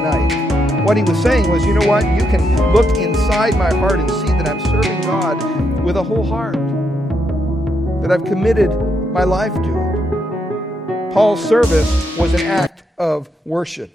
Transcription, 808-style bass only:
0.12 C#2
0.50 C#3
0.78 G#2
1.25 C#2
1.63 C#2
2.01 C#2
2.20 C#2
2.39 C#2
2.57 G#1
2.76 G#1
3.14 G#1
3.52 D#2
3.71 C2
3.80 G#1
4.27 C2
4.65 G#2
5.59 C#2
5.78 C#2
6.16 C#2
6.54 C#3
7.10 C#2
7.29 C#2
7.67 C#2
8.05 C#3
8.42 C#2
8.61 G#1
8.80 G#1
9.18 G#1
9.56 D#2
9.93 C2
10.03 D#2
11.63 C#2
11.82 C#2
12.20 C#2
12.58 C#3

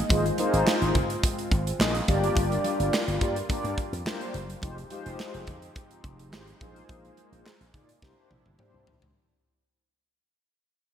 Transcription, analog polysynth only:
Already playing: D#5
0.10 A#3 D#4 F4 G#4 C5
0.39 A#3 D#4 F4 G#4 C5
1.67 G#4 C5
1.80 A#3 D#4 F4 G#4 D#5
2.08 A#3 D4 F4 G4 D5
3.21 A#3 D4 F4 G4 D5
3.49 A#3 D4 F4 G4 D5
4.06 A#3 D4 F4 G4 C5
4.62 G#3 D#4 F4 G4 C5
4.91 G#3 D#4 F4 G4 C5
6.19 G4 C5
6.33 G#3 D#4 F4 G4 C5
6.61 A#3 D#4 F4 G#4 C5
7.74 A#3 D#4 F4 G#4 D5
8.02 A#3 D4 E4 G4 C5
8.59 A#3 D4 E4 G4 C5

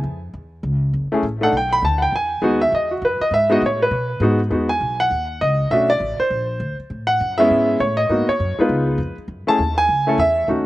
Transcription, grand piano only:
1.12 A3 C#4 E4 G#4
1.41 A3 D4 D#4 A4 F#5
1.57 G5
1.73 B5
1.85 A5
1.98 F#5
2.02 G5
2.16 G#5
2.42 G#3 B3 D#4 F#4
2.61 E5
2.75 D#5
2.91 F#4
3.05 B4
3.21 D#5
3.34 E5
3.50 G#3 B3 D#4 F#4 D#5
3.66 C#5
3.82 B4
4.21 G#3 B3 D#4 F#4
4.50 G#3 B3 D#4 F#4
4.69 G#5
5.00 F#5
5.41 D#5
5.71 A3 C#4 D4 F#4 E5
5.90 D5
6.20 C5
7.07 F#5
7.38 G#3 B3 C#4 E4 E5
7.80 C#5
7.97 D#5
8.09 A#3 B3 D#4 F#4
8.29 C#5
8.59 G#3 B3 D#4 F4 B4
9.47 A3 C#4 E4 G#4 A5
9.78 G#5
10.07 A3 C#4 E4 A4
10.19 E5
10.48 A3 C#4 D#4 F#4

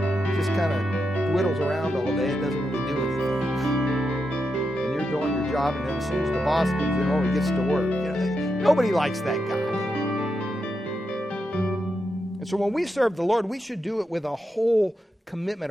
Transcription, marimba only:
0.03 D5
0.25 F#4
0.47 E4
0.93 B4
1.15 F#4
1.38 G4
1.61 D5
1.83 F#4
2.05 D4
2.51 A4
2.73 E4
2.96 G4
3.19 C5
3.41 E4
3.63 D4
4.08 A4
4.31 E4
4.54 G4
4.76 C5
4.99 E4
5.21 D4
5.66 A4
5.89 E4
6.12 F#4
6.35 C5
6.80 D4
7.25 A4
7.47 E4
7.70 F#4
7.92 C5
8.37 D4
8.82 A4
9.05 E4
9.27 G4
9.50 C5
9.95 D4
10.40 A4
10.63 E4
10.85 G4
11.08 C5
11.52 F#4

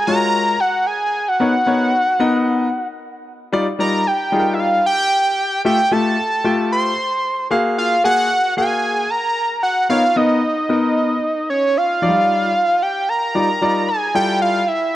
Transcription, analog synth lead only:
0.07 A#5
0.60 F#5
0.86 G#5
1.28 F#5
3.80 A#5
4.07 G5
4.54 E5
4.59 F5
4.86 G5
5.66 G5
5.92 A5
6.72 C6
7.78 F5
8.05 F#5
8.58 G#5
9.10 A#5
9.63 F#5
9.90 F5
10.16 D#5
11.50 C#5
11.77 F5
12.82 G5
13.09 A#5
13.89 G#5
14.15 G5
14.42 F5
14.68 E5

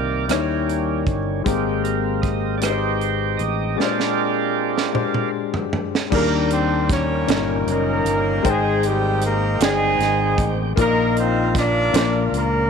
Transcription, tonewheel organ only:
Already playing: D#3 A#3 G4 A#4 D5
0.30 D#3 G3 C#4
1.47 G#3 A#3 C4 G4
1.84 A#4
2.22 D#5
2.58 D5
2.63 D#4 G4 C5
3.37 D#5
3.78 G#3 C4 D4 F4 G4 A#4 D5
6.13 D#3 A#3 D4 G4
7.29 D#3 A#3 C#4 F4
7.36 G4
8.45 D#3 G#3 C4 G5
10.77 F3 A#3 D#4 A#4
11.94 F3 A#3 C#4 A#4
12.00 D4

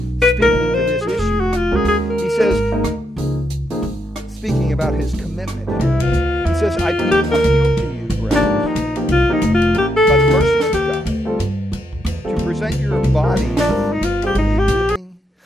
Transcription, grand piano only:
0.40 F3 A#3 D#4 A#4
1.71 G#3 C#4 F#4 A#4
2.39 A#3 D#4 G#4 C5
2.72 A#3 D#4 G#4 D#5
3.17 F3 A#3 D#4 G#4
3.70 F3 A#3 D#4 G#4
4.48 E3 A3 D4 G4
4.82 E3 A3 D4 G4
5.67 F2 E3 A3 D4 G4
6.98 F3 A#3 D#4 G4
8.31 D#3 F3 A#3 G4
8.96 F3 A#3 D#4 G4
9.29 F3 A#3 D#4 G4
9.75 A#3 C#4 E4 G4
10.27 A#3 C#4 E4 G4
11.25 G3 C4 F4 A4
12.24 G3 C4 F4 A4
12.90 G3 C4 F4 A4
13.23 G3 C4 F4 A#4
13.69 G3 C4 F4 A#4
14.23 G3 C4 F4 G#4

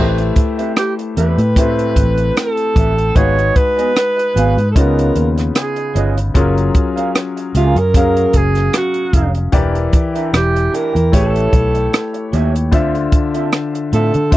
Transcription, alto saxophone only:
0.78 G4
1.18 B4
2.38 A4
3.16 C#5
3.57 B4
4.71 A4
4.76 A#4
5.56 G#4
7.57 F4
7.79 A#4
8.37 G#4
8.77 F#4
10.36 G4
10.75 A#4
11.15 A4
13.94 A4

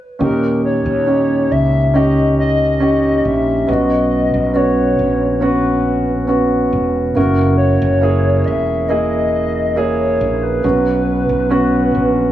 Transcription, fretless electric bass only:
0.20 D#2
0.86 D#2
1.52 C#2
3.25 A#1
3.68 B1
4.34 B1
4.99 A#1
6.73 E1
7.16 F#1
7.82 F#1
8.47 E1
10.21 A#1
10.64 B1
11.29 B1
11.95 A#1

